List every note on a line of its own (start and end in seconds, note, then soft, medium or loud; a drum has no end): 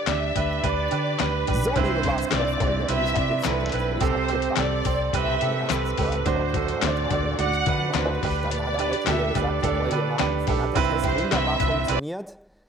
0.00 1.78 D3 medium
0.00 0.07 D4 medium
0.00 0.08 G4 medium
0.00 0.37 B4 medium
0.00 0.08 D5 medium
0.07 0.30 D2 medium
0.07 0.30 D4 medium
0.07 0.30 G4 medium
0.07 0.31 D5 medium
0.07 0.64 E5 medium
0.07 snare loud
0.07 clap medium
0.07 closed hi-hat medium
0.35 0.59 D2 medium
0.35 0.58 D4 medium
0.35 0.59 G4 medium
0.35 0.59 B4 medium
0.35 kick medium
0.35 closed hi-hat medium
0.63 0.87 D2 medium
0.63 0.86 D4 medium
0.63 0.86 G4 medium
0.63 0.87 B4 medium
0.63 1.21 D5 medium
0.63 kick medium
0.63 closed hi-hat medium
0.91 1.15 D3 medium
0.91 1.14 D4 medium
0.91 1.14 G4 medium
0.91 1.15 B4 medium
0.91 closed hi-hat medium
1.19 1.43 D2 medium
1.19 1.42 D4 medium
1.19 1.43 G4 medium
1.19 1.43 B4 medium
1.19 1.77 B4 medium
1.19 snare loud
1.19 clap medium
1.19 closed hi-hat medium
1.47 1.71 B1 medium
1.47 1.70 D4 medium
1.47 1.71 G4 medium
1.47 1.71 B4 medium
1.47 kick medium
1.47 closed hi-hat medium
1.76 2.22 C2 medium
1.76 2.57 G2 medium
1.76 1.99 C4 loud
1.76 1.99 E4 medium
1.76 1.99 B4 medium
1.76 2.29 C5 medium
1.76 kick medium
1.76 closed hi-hat medium
2.03 2.27 C4 medium
2.03 2.27 E4 medium
2.03 2.28 C5 medium
2.03 kick medium
2.03 closed hi-hat medium
2.18 closed hi-hat soft
2.31 2.56 C2 medium
2.31 2.55 C4 medium
2.31 2.55 E4 medium
2.31 2.56 C5 medium
2.31 2.90 D5 medium
2.31 snare loud
2.31 clap medium
2.31 closed hi-hat medium
2.60 2.84 C2 medium
2.60 2.83 C4 medium
2.60 2.84 E4 medium
2.60 2.84 G4 medium
2.60 kick medium
2.60 closed hi-hat medium
2.88 3.12 C2 medium
2.88 3.11 C4 medium
2.88 3.12 E4 medium
2.88 3.12 B4 medium
2.88 3.42 E5 loud
2.88 closed hi-hat medium
3.16 3.40 C3 medium
3.16 3.39 C4 medium
3.16 3.40 E4 medium
3.16 3.40 D5 medium
3.16 kick medium
3.16 closed hi-hat medium
3.44 3.69 C2 medium
3.44 3.68 C4 medium
3.44 3.68 E4 medium
3.44 3.68 A4 medium
3.44 4.02 B4 medium
3.44 snare medium
3.44 clap medium
3.44 closed hi-hat medium
3.72 3.97 B1 medium
3.72 3.96 C4 medium
3.72 3.96 E4 medium
3.72 3.96 B4 medium
3.72 closed hi-hat medium
4.01 4.47 C2 medium
4.01 4.82 C3 medium
4.01 4.24 C4 medium
4.01 4.24 G4 medium
4.01 4.24 A4 loud
4.01 4.54 C5 medium
4.01 kick loud
4.01 closed hi-hat medium
4.28 4.52 C4 medium
4.28 4.52 G4 medium
4.28 4.52 C5 medium
4.28 closed hi-hat medium
4.42 closed hi-hat medium
4.56 4.81 C2 loud
4.56 4.80 C4 medium
4.56 4.80 G4 medium
4.56 4.80 A4 medium
4.56 5.14 D5 medium
4.56 snare loud
4.56 clap medium
4.56 closed hi-hat medium
4.85 5.09 C2 medium
4.85 5.08 C4 medium
4.85 5.09 G4 medium
4.85 5.09 C5 medium
4.85 kick medium
4.85 closed hi-hat medium
5.13 5.37 C2 medium
5.13 5.36 C4 medium
5.13 5.37 G4 medium
5.13 5.37 B4 medium
5.13 5.67 E5 medium
5.13 kick medium
5.13 closed hi-hat medium
5.41 5.65 C3 medium
5.41 5.64 C4 medium
5.41 5.65 G4 medium
5.41 5.65 A4 medium
5.41 closed hi-hat medium
5.69 5.93 C2 medium
5.69 5.92 C4 medium
5.69 5.93 G4 medium
5.69 5.93 A4 medium
5.69 6.26 B4 medium
5.69 snare loud
5.69 clap medium
5.69 closed hi-hat medium
5.97 6.21 C#2 medium
5.97 6.21 C4 medium
5.97 6.21 G4 medium
5.97 6.21 A4 medium
5.97 kick medium
5.97 open hi-hat medium
6.12 closed hi-hat medium
6.26 6.72 D2 medium
6.26 7.07 A2 medium
6.26 6.49 D4 medium
6.26 6.49 F#4 medium
6.26 6.49 C5 loud
6.26 6.83 C5 medium
6.26 kick medium
6.26 closed hi-hat medium
6.54 6.77 D4 medium
6.54 6.77 F#4 medium
6.54 6.78 A4 medium
6.54 kick medium
6.54 closed hi-hat medium
6.68 closed hi-hat medium
6.82 7.06 D2 medium
6.82 7.05 D4 medium
6.82 7.05 F#4 medium
6.82 7.06 C5 medium
6.82 7.39 D5 medium
6.82 snare loud
6.82 clap medium
6.82 closed hi-hat medium
7.10 7.34 D2 medium
7.10 7.33 D4 medium
7.10 7.33 F#4 medium
7.10 7.34 A4 medium
7.10 kick medium
7.10 closed hi-hat medium
7.38 7.62 D2 medium
7.38 7.61 D4 medium
7.38 7.61 F#4 medium
7.38 7.62 D5 medium
7.38 7.91 F#5 medium
7.38 closed hi-hat medium
7.66 7.90 D3 medium
7.66 7.90 D4 medium
7.66 7.90 F#4 medium
7.66 7.90 B4 medium
7.66 kick loud
7.66 closed hi-hat medium
7.94 8.18 D2 loud
7.94 8.17 D4 medium
7.94 8.18 F#4 medium
7.94 8.51 B4 medium
7.94 8.18 C5 medium
7.94 snare loud
7.94 clap medium
7.94 closed hi-hat medium
8.23 8.92 D2 medium
8.23 9.04 D3 medium
8.23 8.69 D4 medium
8.23 8.69 G4 medium
8.23 8.69 B4 medium
8.23 kick medium
8.23 open hi-hat medium
8.51 9.08 D5 medium
8.51 closed hi-hat medium
8.79 9.02 D4 medium
8.79 9.02 G4 medium
8.79 9.02 B4 medium
8.79 closed hi-hat medium
8.93 closed hi-hat medium
9.06 9.30 D2 medium
9.06 9.30 D4 medium
9.06 9.30 G4 medium
9.06 9.30 A4 medium
9.06 9.36 E5 medium
9.06 snare loud
9.06 clap medium
9.06 closed hi-hat medium
9.35 9.59 D2 medium
9.35 9.58 D4 medium
9.35 9.58 G4 medium
9.35 9.59 B4 medium
9.35 10.48 D5 medium
9.35 kick medium
9.35 closed hi-hat medium
9.63 9.86 D2 loud
9.63 9.86 D4 medium
9.63 9.86 G4 medium
9.63 9.87 A4 loud
9.63 kick medium
9.63 closed hi-hat loud
9.91 10.15 D3 loud
9.91 10.14 D4 medium
9.91 10.14 G4 medium
9.91 10.15 B4 medium
9.91 closed hi-hat medium
10.19 10.43 D2 loud
10.19 10.42 D4 medium
10.19 10.42 G4 medium
10.19 10.43 B4 medium
10.19 snare loud
10.19 clap medium
10.19 closed hi-hat medium
10.47 10.71 B1 medium
10.47 10.70 D4 medium
10.47 10.70 G4 medium
10.47 10.71 A4 medium
10.47 kick medium
10.47 open hi-hat medium
10.75 11.22 C2 medium
10.75 11.56 G2 medium
10.75 10.98 C4 loud
10.75 10.99 E4 loud
10.75 10.99 B4 loud
10.75 kick medium
10.75 closed hi-hat medium
11.03 11.26 C4 medium
11.03 11.27 E4 medium
11.03 11.27 G4 medium
11.03 11.31 C5 medium
11.03 kick loud
11.03 closed hi-hat medium
11.18 closed hi-hat medium
11.31 11.55 C2 medium
11.31 11.54 C4 medium
11.31 11.55 E4 medium
11.31 11.55 B4 medium
11.31 11.85 E5 medium
11.31 snare loud
11.31 clap medium
11.31 closed hi-hat medium
11.60 11.83 C2 loud
11.60 11.83 C4 medium
11.60 11.83 E4 medium
11.60 11.83 B4 medium
11.60 kick medium
11.60 closed hi-hat medium
11.88 11.99 C2 medium
11.88 11.99 C4 medium
11.88 11.99 E4 medium
11.88 11.99 B4 loud
11.88 11.99 D5 loud
11.88 closed hi-hat medium